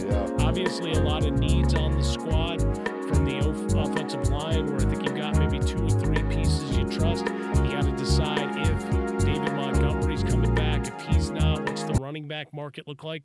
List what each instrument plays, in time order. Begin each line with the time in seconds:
Already playing: analog synth pad G#3 A#3 C#4, tine electric piano A#3 C#4 F4 G#4 C5
0.08 tine electric piano A#3 C#4 F4, kick, shaker
0.13 tine electric piano G#4 C5
0.27 shaker
0.38 fingered electric bass A#1, shaker
0.54 shaker
0.66 cross-stick, shaker
0.82 shaker
0.91 fingered electric bass F1, tine electric piano A#3 C#4 F4, shaker
0.95 tine electric piano G#4 C5
1.08 kick, shaker
1.21 kick, shaker
1.36 fingered electric bass A#1, shaker
1.48 fingered electric bass C#2, shaker
1.63 cross-stick, shaker
1.76 cross-stick, shaker
1.92 shaker
2.04 shaker
2.19 shaker
2.28 fingered electric bass G#1, analog synth pad F#3, tine electric piano G#3 C#4 D#4, kick, shaker
2.32 tine electric piano F#4 A#4
2.47 shaker
2.58 fingered electric bass G#1, shaker
2.74 shaker
2.86 cross-stick, shaker
3.02 shaker
3.11 fingered electric bass D#2, tine electric piano G#3 C#4 D#4, kick, shaker
3.15 tine electric piano F#4 A#4
3.29 shaker
3.41 kick, shaker
3.57 shaker
3.69 fingered electric bass F#1, shaker
3.85 shaker
3.97 cross-stick, shaker
4.13 shaker
4.24 fingered electric bass G#1, kick, shaker
4.40 shaker
4.49 tine electric piano G#3 C#4 D#4, kick, shaker
4.53 tine electric piano F#4 A#4
4.67 shaker
4.79 fingered electric bass G#1, shaker
4.95 shaker
5.07 cross-stick, shaker
5.22 shaker
5.31 fingered electric bass D#2, tine electric piano G#3 C#4 D#4, shaker
5.35 tine electric piano F#4 A#4
5.49 kick, shaker
5.61 kick, shaker
5.77 fingered electric bass G#1, shaker
5.89 fingered electric bass G#2, shaker
6.04 fingered electric bass G#1, cross-stick, shaker
6.16 cross-stick, shaker
6.32 shaker
6.44 fingered electric bass D#2, shaker
6.60 shaker
6.69 fingered electric bass F#1, analog synth pad F#3 G#4 A#4 F5, tine electric piano G#3 C#4 F4, kick, shaker
6.73 tine electric piano F#4 A#4
6.87 shaker
6.99 fingered electric bass F#1, shaker
7.15 shaker
7.27 cross-stick, shaker
7.43 shaker
7.52 fingered electric bass C#2, tine electric piano G#3 C#4 F4, kick, shaker
7.56 tine electric piano F#4 A#4
7.70 shaker
7.82 kick, shaker
7.97 shaker
8.09 fingered electric bass C#2, shaker
8.25 shaker
8.37 cross-stick, shaker
8.53 shaker
8.64 fingered electric bass F#1, kick, shaker
8.80 shaker
8.89 tine electric piano G#3 C#4 F4, kick, shaker
8.94 tine electric piano F#4 A#4
9.08 shaker
9.19 fingered electric bass F#1, shaker
9.35 shaker
9.47 cross-stick, shaker
9.63 shaker
9.71 fingered electric bass C#2, tine electric piano G#3 C#4 F4, shaker
9.76 tine electric piano F#4 A#4
9.89 kick, shaker
10.02 kick, shaker
10.17 fingered electric bass F#1, shaker
10.29 fingered electric bass A#1, shaker
10.45 cross-stick, shaker
10.57 cross-stick, shaker
10.73 shaker
10.85 analog synth pad D#3 C#4, shaker
11.00 shaker
11.09 fingered electric bass D#2, tine electric piano G#3 C#4 D#4, kick, shaker
11.13 tine electric piano F4 A#4
11.28 shaker
11.40 fingered electric bass D#2, shaker
11.55 shaker
11.67 cross-stick, shaker
11.83 shaker
11.91 fingered electric bass A#1, tine electric piano G#3 C#4 D#4, kick, shaker